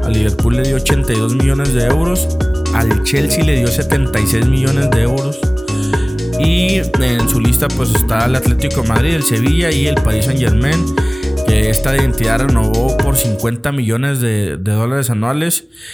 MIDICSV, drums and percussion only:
0, 0, Header, 1, 2, 480
1, 0, Start_track
1, 0, Key_signature, -6, "minor"
1, 0, Tempo, 504202
1, 368, Time_signature, 4, 2, 24, 8
1, 12829, End_track
2, 0, Start_track
2, 0, Title_t, "Drums"
2, 29, Note_on_c, 9, 69, 41
2, 124, Note_off_c, 9, 69, 0
2, 132, Note_on_c, 9, 46, 74
2, 227, Note_off_c, 9, 46, 0
2, 269, Note_on_c, 9, 69, 83
2, 364, Note_off_c, 9, 69, 0
2, 370, Note_on_c, 9, 36, 120
2, 378, Note_on_c, 9, 69, 67
2, 466, Note_off_c, 9, 36, 0
2, 473, Note_off_c, 9, 69, 0
2, 510, Note_on_c, 9, 69, 41
2, 605, Note_off_c, 9, 69, 0
2, 614, Note_on_c, 9, 46, 86
2, 709, Note_off_c, 9, 46, 0
2, 750, Note_on_c, 9, 69, 80
2, 845, Note_off_c, 9, 69, 0
2, 850, Note_on_c, 9, 36, 120
2, 853, Note_on_c, 9, 37, 102
2, 857, Note_on_c, 9, 69, 66
2, 946, Note_off_c, 9, 36, 0
2, 948, Note_off_c, 9, 37, 0
2, 953, Note_off_c, 9, 69, 0
2, 990, Note_on_c, 9, 69, 40
2, 1085, Note_off_c, 9, 69, 0
2, 1093, Note_on_c, 9, 46, 79
2, 1188, Note_off_c, 9, 46, 0
2, 1229, Note_on_c, 9, 69, 81
2, 1324, Note_off_c, 9, 69, 0
2, 1331, Note_on_c, 9, 36, 121
2, 1337, Note_on_c, 9, 69, 67
2, 1426, Note_off_c, 9, 36, 0
2, 1432, Note_off_c, 9, 69, 0
2, 1469, Note_on_c, 9, 69, 40
2, 1564, Note_off_c, 9, 69, 0
2, 1572, Note_on_c, 9, 46, 85
2, 1667, Note_off_c, 9, 46, 0
2, 1709, Note_on_c, 9, 69, 82
2, 1805, Note_off_c, 9, 69, 0
2, 1810, Note_on_c, 9, 36, 124
2, 1811, Note_on_c, 9, 37, 102
2, 1816, Note_on_c, 9, 69, 66
2, 1905, Note_off_c, 9, 36, 0
2, 1906, Note_off_c, 9, 37, 0
2, 1911, Note_off_c, 9, 69, 0
2, 1948, Note_on_c, 9, 69, 39
2, 2044, Note_off_c, 9, 69, 0
2, 2051, Note_on_c, 9, 46, 77
2, 2146, Note_off_c, 9, 46, 0
2, 2187, Note_on_c, 9, 69, 82
2, 2282, Note_off_c, 9, 69, 0
2, 2290, Note_on_c, 9, 36, 115
2, 2295, Note_on_c, 9, 69, 62
2, 2385, Note_off_c, 9, 36, 0
2, 2390, Note_off_c, 9, 69, 0
2, 2428, Note_on_c, 9, 69, 41
2, 2523, Note_off_c, 9, 69, 0
2, 2531, Note_on_c, 9, 46, 93
2, 2626, Note_off_c, 9, 46, 0
2, 2667, Note_on_c, 9, 69, 75
2, 2762, Note_off_c, 9, 69, 0
2, 2769, Note_on_c, 9, 36, 114
2, 2769, Note_on_c, 9, 37, 103
2, 2774, Note_on_c, 9, 69, 66
2, 2864, Note_off_c, 9, 36, 0
2, 2864, Note_off_c, 9, 37, 0
2, 2869, Note_off_c, 9, 69, 0
2, 2907, Note_on_c, 9, 69, 40
2, 3002, Note_off_c, 9, 69, 0
2, 3010, Note_on_c, 9, 46, 82
2, 3105, Note_off_c, 9, 46, 0
2, 3147, Note_on_c, 9, 69, 80
2, 3242, Note_off_c, 9, 69, 0
2, 3249, Note_on_c, 9, 36, 121
2, 3254, Note_on_c, 9, 69, 65
2, 3344, Note_off_c, 9, 36, 0
2, 3350, Note_off_c, 9, 69, 0
2, 3387, Note_on_c, 9, 69, 41
2, 3482, Note_off_c, 9, 69, 0
2, 3489, Note_on_c, 9, 46, 89
2, 3585, Note_off_c, 9, 46, 0
2, 3626, Note_on_c, 9, 69, 80
2, 3722, Note_off_c, 9, 69, 0
2, 3728, Note_on_c, 9, 36, 122
2, 3729, Note_on_c, 9, 37, 101
2, 3734, Note_on_c, 9, 69, 64
2, 3823, Note_off_c, 9, 36, 0
2, 3824, Note_off_c, 9, 37, 0
2, 3829, Note_off_c, 9, 69, 0
2, 3866, Note_on_c, 9, 69, 38
2, 3961, Note_off_c, 9, 69, 0
2, 3969, Note_on_c, 9, 46, 78
2, 4064, Note_off_c, 9, 46, 0
2, 4105, Note_on_c, 9, 69, 78
2, 4201, Note_off_c, 9, 69, 0
2, 4208, Note_on_c, 9, 36, 114
2, 4212, Note_on_c, 9, 69, 62
2, 4303, Note_off_c, 9, 36, 0
2, 4308, Note_off_c, 9, 69, 0
2, 4345, Note_on_c, 9, 69, 39
2, 4440, Note_off_c, 9, 69, 0
2, 4448, Note_on_c, 9, 46, 91
2, 4543, Note_off_c, 9, 46, 0
2, 4585, Note_on_c, 9, 69, 76
2, 4681, Note_off_c, 9, 69, 0
2, 4687, Note_on_c, 9, 37, 106
2, 4688, Note_on_c, 9, 36, 120
2, 4691, Note_on_c, 9, 69, 62
2, 4782, Note_off_c, 9, 37, 0
2, 4783, Note_off_c, 9, 36, 0
2, 4786, Note_off_c, 9, 69, 0
2, 4824, Note_on_c, 9, 69, 38
2, 4919, Note_off_c, 9, 69, 0
2, 4927, Note_on_c, 9, 46, 85
2, 5022, Note_off_c, 9, 46, 0
2, 5065, Note_on_c, 9, 69, 78
2, 5160, Note_off_c, 9, 69, 0
2, 5168, Note_on_c, 9, 36, 116
2, 5174, Note_on_c, 9, 69, 63
2, 5263, Note_off_c, 9, 36, 0
2, 5269, Note_off_c, 9, 69, 0
2, 5305, Note_on_c, 9, 69, 40
2, 5401, Note_off_c, 9, 69, 0
2, 5408, Note_on_c, 9, 46, 93
2, 5504, Note_off_c, 9, 46, 0
2, 5545, Note_on_c, 9, 69, 76
2, 5641, Note_off_c, 9, 69, 0
2, 5648, Note_on_c, 9, 36, 114
2, 5649, Note_on_c, 9, 37, 107
2, 5653, Note_on_c, 9, 69, 65
2, 5743, Note_off_c, 9, 36, 0
2, 5744, Note_off_c, 9, 37, 0
2, 5749, Note_off_c, 9, 69, 0
2, 5786, Note_on_c, 9, 69, 37
2, 5881, Note_off_c, 9, 69, 0
2, 5888, Note_on_c, 9, 46, 84
2, 5984, Note_off_c, 9, 46, 0
2, 6025, Note_on_c, 9, 69, 77
2, 6120, Note_off_c, 9, 69, 0
2, 6128, Note_on_c, 9, 36, 120
2, 6132, Note_on_c, 9, 69, 65
2, 6223, Note_off_c, 9, 36, 0
2, 6227, Note_off_c, 9, 69, 0
2, 6264, Note_on_c, 9, 69, 39
2, 6359, Note_off_c, 9, 69, 0
2, 6367, Note_on_c, 9, 46, 93
2, 6462, Note_off_c, 9, 46, 0
2, 6504, Note_on_c, 9, 69, 78
2, 6599, Note_off_c, 9, 69, 0
2, 6606, Note_on_c, 9, 37, 107
2, 6608, Note_on_c, 9, 36, 117
2, 6611, Note_on_c, 9, 69, 64
2, 6702, Note_off_c, 9, 37, 0
2, 6704, Note_off_c, 9, 36, 0
2, 6707, Note_off_c, 9, 69, 0
2, 6744, Note_on_c, 9, 69, 39
2, 6839, Note_off_c, 9, 69, 0
2, 6848, Note_on_c, 9, 37, 66
2, 6848, Note_on_c, 9, 46, 83
2, 6943, Note_off_c, 9, 37, 0
2, 6943, Note_off_c, 9, 46, 0
2, 6984, Note_on_c, 9, 69, 80
2, 7079, Note_off_c, 9, 69, 0
2, 7089, Note_on_c, 9, 36, 114
2, 7092, Note_on_c, 9, 69, 64
2, 7184, Note_off_c, 9, 36, 0
2, 7187, Note_off_c, 9, 69, 0
2, 7226, Note_on_c, 9, 69, 40
2, 7321, Note_off_c, 9, 69, 0
2, 7329, Note_on_c, 9, 46, 98
2, 7424, Note_off_c, 9, 46, 0
2, 7467, Note_on_c, 9, 69, 77
2, 7562, Note_off_c, 9, 69, 0
2, 7569, Note_on_c, 9, 36, 117
2, 7569, Note_on_c, 9, 37, 107
2, 7573, Note_on_c, 9, 69, 64
2, 7664, Note_off_c, 9, 36, 0
2, 7664, Note_off_c, 9, 37, 0
2, 7669, Note_off_c, 9, 69, 0
2, 7708, Note_on_c, 9, 69, 38
2, 7803, Note_off_c, 9, 69, 0
2, 7810, Note_on_c, 9, 46, 83
2, 7905, Note_off_c, 9, 46, 0
2, 7947, Note_on_c, 9, 69, 78
2, 8042, Note_off_c, 9, 69, 0
2, 8049, Note_on_c, 9, 36, 119
2, 8055, Note_on_c, 9, 69, 64
2, 8144, Note_off_c, 9, 36, 0
2, 8151, Note_off_c, 9, 69, 0
2, 8187, Note_on_c, 9, 69, 42
2, 8283, Note_off_c, 9, 69, 0
2, 8289, Note_on_c, 9, 46, 97
2, 8384, Note_off_c, 9, 46, 0
2, 8428, Note_on_c, 9, 69, 83
2, 8524, Note_off_c, 9, 69, 0
2, 8529, Note_on_c, 9, 36, 118
2, 8531, Note_on_c, 9, 37, 111
2, 8536, Note_on_c, 9, 69, 64
2, 8624, Note_off_c, 9, 36, 0
2, 8626, Note_off_c, 9, 37, 0
2, 8631, Note_off_c, 9, 69, 0
2, 8668, Note_on_c, 9, 69, 39
2, 8763, Note_off_c, 9, 69, 0
2, 8770, Note_on_c, 9, 46, 85
2, 8865, Note_off_c, 9, 46, 0
2, 8907, Note_on_c, 9, 69, 81
2, 9002, Note_off_c, 9, 69, 0
2, 9009, Note_on_c, 9, 36, 121
2, 9015, Note_on_c, 9, 69, 67
2, 9104, Note_off_c, 9, 36, 0
2, 9110, Note_off_c, 9, 69, 0
2, 9148, Note_on_c, 9, 69, 42
2, 9243, Note_off_c, 9, 69, 0
2, 9250, Note_on_c, 9, 46, 97
2, 9345, Note_off_c, 9, 46, 0
2, 9386, Note_on_c, 9, 69, 81
2, 9481, Note_off_c, 9, 69, 0
2, 9489, Note_on_c, 9, 36, 126
2, 9489, Note_on_c, 9, 37, 113
2, 9494, Note_on_c, 9, 69, 66
2, 9584, Note_off_c, 9, 36, 0
2, 9585, Note_off_c, 9, 37, 0
2, 9589, Note_off_c, 9, 69, 0
2, 9627, Note_on_c, 9, 69, 40
2, 9722, Note_off_c, 9, 69, 0
2, 9729, Note_on_c, 9, 46, 85
2, 9824, Note_off_c, 9, 46, 0
2, 9866, Note_on_c, 9, 69, 78
2, 9961, Note_off_c, 9, 69, 0
2, 9969, Note_on_c, 9, 36, 123
2, 9974, Note_on_c, 9, 69, 68
2, 10064, Note_off_c, 9, 36, 0
2, 10069, Note_off_c, 9, 69, 0
2, 10105, Note_on_c, 9, 69, 42
2, 10200, Note_off_c, 9, 69, 0
2, 10209, Note_on_c, 9, 46, 93
2, 10304, Note_off_c, 9, 46, 0
2, 10345, Note_on_c, 9, 69, 82
2, 10440, Note_off_c, 9, 69, 0
2, 10449, Note_on_c, 9, 36, 126
2, 10449, Note_on_c, 9, 37, 111
2, 10453, Note_on_c, 9, 69, 69
2, 10544, Note_off_c, 9, 36, 0
2, 10544, Note_off_c, 9, 37, 0
2, 10549, Note_off_c, 9, 69, 0
2, 10586, Note_on_c, 9, 69, 42
2, 10681, Note_off_c, 9, 69, 0
2, 10690, Note_on_c, 9, 46, 85
2, 10785, Note_off_c, 9, 46, 0
2, 10827, Note_on_c, 9, 69, 86
2, 10922, Note_off_c, 9, 69, 0
2, 10929, Note_on_c, 9, 36, 126
2, 10936, Note_on_c, 9, 69, 70
2, 11024, Note_off_c, 9, 36, 0
2, 11031, Note_off_c, 9, 69, 0
2, 11067, Note_on_c, 9, 69, 43
2, 11162, Note_off_c, 9, 69, 0
2, 11169, Note_on_c, 9, 46, 90
2, 11265, Note_off_c, 9, 46, 0
2, 11305, Note_on_c, 9, 69, 84
2, 11401, Note_off_c, 9, 69, 0
2, 11409, Note_on_c, 9, 36, 126
2, 11411, Note_on_c, 9, 37, 112
2, 11416, Note_on_c, 9, 69, 69
2, 11504, Note_off_c, 9, 36, 0
2, 11506, Note_off_c, 9, 37, 0
2, 11511, Note_off_c, 9, 69, 0
2, 11547, Note_on_c, 9, 69, 42
2, 11642, Note_off_c, 9, 69, 0
2, 11650, Note_on_c, 9, 46, 80
2, 11745, Note_off_c, 9, 46, 0
2, 11787, Note_on_c, 9, 69, 83
2, 11882, Note_off_c, 9, 69, 0
2, 11889, Note_on_c, 9, 36, 127
2, 11895, Note_on_c, 9, 69, 69
2, 11984, Note_off_c, 9, 36, 0
2, 11990, Note_off_c, 9, 69, 0
2, 12027, Note_on_c, 9, 69, 43
2, 12122, Note_off_c, 9, 69, 0
2, 12130, Note_on_c, 9, 46, 90
2, 12225, Note_off_c, 9, 46, 0
2, 12267, Note_on_c, 9, 69, 86
2, 12362, Note_off_c, 9, 69, 0
2, 12369, Note_on_c, 9, 36, 127
2, 12370, Note_on_c, 9, 37, 109
2, 12374, Note_on_c, 9, 69, 71
2, 12464, Note_off_c, 9, 36, 0
2, 12465, Note_off_c, 9, 37, 0
2, 12470, Note_off_c, 9, 69, 0
2, 12507, Note_on_c, 9, 69, 43
2, 12602, Note_off_c, 9, 69, 0
2, 12608, Note_on_c, 9, 46, 79
2, 12703, Note_off_c, 9, 46, 0
2, 12747, Note_on_c, 9, 69, 85
2, 12829, Note_off_c, 9, 69, 0
2, 12829, End_track
0, 0, End_of_file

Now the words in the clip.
al Liverpool le dio 82 millones de euros. Al Chelsea le dio 76 millones de euros. Y en su lista pues está el Atlético de Madrid, el Sevilla y el Paris Saint Germain, que esta identidad renovó por 50 millones de, de dólares anuales